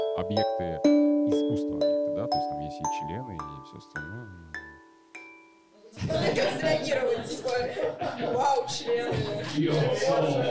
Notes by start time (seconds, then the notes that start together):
Already playing: A4 E5
0.37 C#5 G5
0.84 D4 D5
1.32 A4
1.81 D5
2.32 F#5
2.85 A5
3.39 D6
3.96 F#6
4.54 A6
5.15 D7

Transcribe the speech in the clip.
объекты, искусства объекты, да, то есть там есть и члены, и все остальное. Как среагировать, типа, вау, члены.